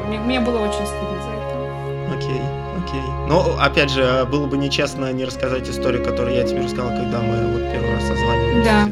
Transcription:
0.01 C#2 C#3 F4 G#4 D#5
1.37 F4 G#4 C#5
4.86 C4 C5
5.29 C#2 G#3 C#4 F4 C#5
6.46 F4 F5
7.73 A#4 A#5

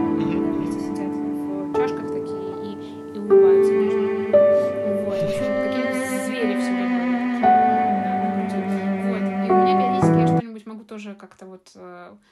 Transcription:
Already playing: D3 A3 E4
0.20 G3
1.74 A4
3.28 A3 G4
4.33 D5
5.35 C4
6.39 B3
7.41 A3 F#5
7.93 G3
9.49 F#4
10.02 E3

